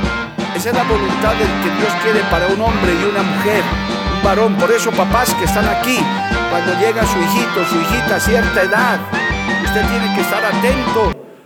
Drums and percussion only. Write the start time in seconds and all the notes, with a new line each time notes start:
0.03 kick, snare, crash
0.38 snare, crash
0.72 snare, crash
0.91 kick
1.09 snare, crash
1.26 kick
1.43 kick, snare, crash
1.78 snare, crash
2.13 snare, crash
2.31 kick
2.48 snare, crash
2.66 kick
2.84 kick, snare, crash
3.18 snare, crash
3.53 snare, crash
3.71 kick
3.89 snare, crash
4.06 kick
4.23 kick, snare, crash
4.58 snare, crash
4.93 snare, crash
5.11 kick
5.28 snare, crash
5.45 kick
5.62 kick, snare, crash
5.97 snare, crash
6.31 kick, snare, crash
6.66 snare, crash
7.01 kick, snare, crash
7.37 snare, crash
7.71 snare, crash
7.90 kick
8.06 snare, crash
8.25 kick
8.42 kick, snare, crash
8.78 snare, crash
9.13 snare, crash
9.30 kick
9.48 snare, crash
9.65 kick
9.83 kick, snare, crash
10.17 snare, crash
10.52 snare, crash
10.70 kick
10.87 snare, crash
11.04 kick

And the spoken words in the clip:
Esa es la voluntad que Dios quiere para un hombre y una mujer, un varón. Por eso, papás que están aquí, cuando llega su hijito, su hijita a cierta edad, usted tiene que estar atento